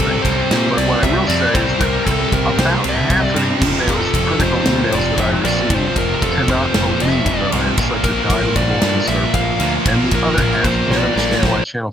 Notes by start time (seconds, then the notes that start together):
Already playing: C3 G3 C4 A4
0.00 C2 C3 G3 C4
0.23 C2 C3 G3 C4 C5, kick, ride
0.51 A#2 C3 G3 C4, snare, ride
0.76 C2 C3 G3 C4 D5, ride
1.01 C2 C3 G3 C4 E5, kick, ride
1.28 F2 C3 G3 C4 D5, ride
1.33 C3
1.53 C2 C3 G3 C4 C5, kick, ride
1.80 C2 C3 G3 C4 A#4, kick, ride
2.05 C2 C3 G3 C4 A4, kick, ride
2.32 C2 C3 G3 C4 A#4, kick, ride
2.58 C2 C3 G3 C4 C5, snare, ride
2.84 C2 C3 G3 C4, ride
2.89 E5
3.10 C2 C3 G3 C4, kick, ride
3.36 G2 C3 G3 C4, ride
3.61 F1 F2 C3 F3, kick, crash
3.88 F1 F2 C3 F3 A4, kick, ride
4.14 F1 F2 C3 F3, kick, ride
4.40 F1 F2 C3 F3 C5, kick, ride
4.65 D2 F2 C3 F3, snare, ride
4.92 F1 F2 C3 F3 D5, ride
5.18 F1 F2 C3 F3 E5, kick, ride
5.44 A#1 F2 C3 F3 D5, ride
5.70 F1 F2 C3 F3, kick, ride
5.74 C5
5.96 F1 F2 C3 F3 A#4, kick, ride
6.22 F1 F2 C3 F3 A4, kick, ride
6.48 F1 F2 C3 F3 C5, kick, ride
6.74 F1 F2 C3 F3 C5, snare, ride
7.00 F1 F2 C3 F3 E5, ride
7.26 F1 F2 C3 F3, kick, ride
7.52 C2 F2 C3 F3, ride
7.56 F3
7.77 A#1 A#2 F3 A#3, kick, ride
8.03 A#1 A#2 F3 A#3 A#4, kick, ride
8.30 A#1 A#2 F3 A#3, kick, ride
8.56 A#1 A#2 F3 A#3 D5, kick, ride
8.81 G2 A#2 F3 A#3, snare, ride
9.07 A#1 A#2 F3 A#3 E5, ride
9.34 A#1 A#2 F3 A#3 F5, kick, ride
9.59 D2 A#2 F3 A#3, ride
9.63 A#3
9.86 A#1 A#2 F3, kick, ride
9.90 A#3
10.11 A#1 A#2 F3 A#3 A#4, kick, ride
10.38 A#1 A#2 F3 A#3, kick, ride
10.64 A#1 A#2 F3 A#3 C5, kick, ride
10.90 A#1 A#2 F3 A#3 D5, snare
11.16 A#1 A#2 F3 A#3, snare
11.31 snare
11.42 A#1 A#2 F3 A#3 C5, kick, snare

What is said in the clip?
things. But what I will say is that about half of the emails, critical emails that I receive, cannot believe that I am such a dyed in the wool conservative. And the other half can't understand why Channel